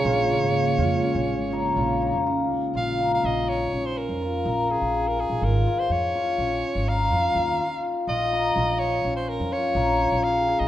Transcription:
X:1
M:11/8
L:1/16
Q:1/4=124
K:Bbm
V:1 name="Soprano saxophone"
d16- d2 z4 | f3 f e2 d3 c B6 A3 B A2 | B3 c d8 f8 z2 | e6 d3 c B2 d6 f3 e |]
V:2 name="Hammered dulcimer"
F2 F4 F2 D4 E2 F2 E2 F4 | F2 E2 F4 D4 F2 E2 F2 A2 A2 | F2 F4 F2 D4 E2 F2 E2 F4 | F2 E2 F4 D4 F2 E2 F2 A2 A2 |]
V:3 name="Vibraphone"
A6 F6 F6 D4 | z16 z6 | z16 z6 | z16 z6 |]
V:4 name="Ambient pad" clef=bass
[D,A,B,]16- [D,A,B,]6 | z16 z6 | z16 z6 | z16 z6 |]
V:5 name="Upright bass" clef=bass
B,,,3 A,,,3 F,,2 z B,,,2 A,,,3 B,,,3 F,,3 B,,,2 | B,,,4 B,,,4 B,,,3 F,,3 B,,,3 B,,,4 B,,, | A,,,2 z2 F,,2 z2 B,,,2 z A,,,3 F,,2 E,,2 z4 | B,,,4 B,,,4 B,,,3 F,,3 B,,,3 B,,,4 B,,, |]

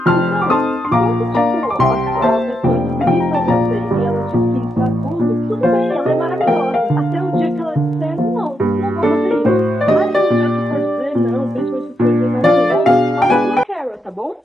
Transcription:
X:1
M:4/4
L:1/16
Q:"Swing" 1/4=141
K:Bb
V:1 name="Upright piano"
[ac'f']3 d' [ac'e']3 c' [fbd']4 [dfb]2 c' d' | [=egc']2 a b [cea]4 g3 f g b a2 | [dfb]12- [dfb]2 z2 | z4 [Fc]2 [Fd]2 [Ae]3 f [Bg]2 [Bf]2- |
[Bf]12- [Bf]2 z2 | z4 [DA]2 [DB]2 [^Fc]3 d [Ge]2 [Gd]2- | [Gd]12- [Gd]2 z2 | [K:Bblyd] z4 [Fd]2 [Ge]2 [^Gf]3 =g [=B^g]2 [B=g]2 |]
V:2 name="Upright piano" clef=bass
[F,,,F,,]4 [CEA]4 [B,,,B,,]4 [B,DB]4 | [C,,C,]4 [B,=EG]4 [F,,,F,,B,DF]4 [F,,,F,,G,_EF]4 | [B,,,B,,]4 [G,,,G,,]4 [B,,,B,,]4 [A,,,A,,]4 | [B,,D]4 [F,B,]4 C,4 [F,A,F]4 |
D,4 [F,B,F]4 D,4 [F,B,F]4 | [G,,B,]4 [G,B,]4 A,,4 [^F,A,D]4 | B,,4 [G,D]4 B,,4 [G,D]4 | [K:Bblyd] [B,,D]4 [F,D]4 [=B,,D]4 [^G,=B,D]4 |]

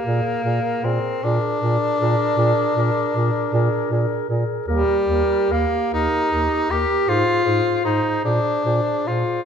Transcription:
X:1
M:12/8
L:1/8
Q:3/8=51
K:Bbmix
V:1 name="Clarinet"
B B B B B B B B B B B B | B B B B B B c c c c c c |]
V:2 name="Clarinet"
A A A A A A A A A A A A | G G G G G G A A A A A A |]
V:3 name="Tenor saxophone"
B,2 C D8 z | G,2 B, E2 G F2 E D2 F |]
V:4 name="Bass clarinet" clef=bass
B,, B,, B,, B,, B,, B,, B,, B,, B,, B,, B,, B,, | E,, E,, E,, E,, E,, E,, A,, A,, A,, B,, B,, B,, |]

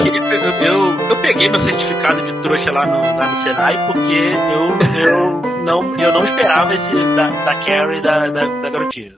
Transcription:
X:1
M:4/4
L:1/8
Q:1/4=162
K:C
V:1 name="Trumpet section"
[Ad] [ce]3 [Ad] [Ac]2 [GB]- | [GB]6- [GB] z | [ce] [eg]2 [df]2 [Bd]2 [Ac]- | [Ac]2 z6 |
[ce] [eg]2 [df]2 [Bd]2 [Ac]- | [Ac]2 z6 |]
V:2 name="Upright piano"
[D,Dd]2 [F,FA] [D,Dd]2 [F,FA]2 [D,Dd]- | [D,Dd] [F,FG]2 [D,Dd]2 [F,FG]2 [E,Ee] | [E,Ee] [Ccc']2 [F,Ff]2 [D,Dd]2 [E,Ee]- | [E,Ee] [G,Gg]2 [D,Dd]2 [B,Bb]2 [Ccc'] |
[E,Ee] [Ccc']2 [F,Ff]2 [D,Dd]2 [E,Ee]- | [E,Ee] [G,Gg]2 [D,Dd]2 [B,Bb]2 [Ccc'] |]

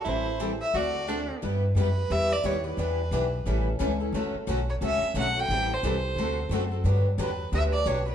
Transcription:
X:1
M:4/4
L:1/16
Q:"Swing" 1/4=177
K:D
V:1 name="Violin"
=c4 z2 e2 d6 z2 | z4 B4 e2 d2 c2 B2- | B8- B2 z6 | z6 c2 e4 f2 g2- |
g2 =c12 z2 | z4 B4 e2 d2 c2 B2 |]
V:2 name="Soprano saxophone"
E4 z4 F4 D4 | z16 | z16 | z16 |
z16 | z16 |]
V:3 name="Steel-string acoustic guitar"
[E,G,=CEA]2 z2 [E,G,CEA] z3 [D,A,CFA]2 z2 [D,A,CFA] z3 | [G,B,EG]2 z2 [G,B,EG] z3 [G,B,EG]2 z2 [G,B,EG] z [B,EG]2 | [E,B,DG]2 z2 [E,B,DG] z3 [E,G,CEA]2 z2 [E,G,CEA] z [CEA]2 | [D,F,A,CF]2 z2 [D,F,A,CF] z3 [D,F,A,CF]2 z2 [D,F,A,CF] z [A,CF]2 |
[E,G,=CEA]2 z2 [E,G,CEA] z3 [D,A,CFA]2 z2 [D,A,CFA] z [CFA]2 | [D,F,B,DG]2 z2 [D,F,B,DG] z3 [D,F,B,DG]2 z2 [D,F,B,DG] z [B,DG]2 |]
V:4 name="Steel-string acoustic guitar"
[E,G,=CEA]2 z2 [E,G,CEA] z3 [D,A,CFA]2 z2 [D,A,CFA] z3 | [G,B,EG]2 z2 [G,B,EG] z3 [G,B,EG]2 z2 [G,B,EG] z3 | [E,G,DEB]2 z2 [E,G,DEB] z3 [E,G,CEA]2 z2 [E,G,CEA] z3 | [D,A,CFA]2 z2 [D,A,CFA] z3 [D,A,CFA]2 z2 [D,A,CFA] z3 |
[E,G,=CEA]2 z2 [E,G,CEA] z3 [D,A,CFA]2 z2 [D,A,CFA] z3 | [D,F,B,DG]2 z2 [D,F,B,DG] z3 [D,F,B,DG]2 z2 [D,F,B,DG] z3 |]
V:5 name="Upright bass" clef=bass
A,,,8 D,,8 | G,,4 F,,4 E,,4 _E,,4 | E,,4 B,,,4 A,,,4 C,,4 | D,,2 z2 B,,,4 C,,2 z2 B,,,4 |
A,,,4 =C,,4 D,,4 F,,4 | G,,4 E,,4 D,,4 B,,,4 |]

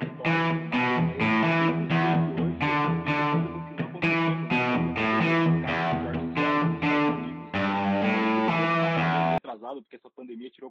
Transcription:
X:1
M:4/4
L:1/8
Q:1/4=128
K:Em
V:1 name="Overdriven electric guitar" clef=bass
z E, z B,, E,, A,, E, E,, | E,, E,, E,, D, E,, D, E,, z | z E, z B,, E,, A,, E, E,, | E,, E,, E,, D, E,, D, E,, z |
G,,2 A,,2 E,2 E,,2 |]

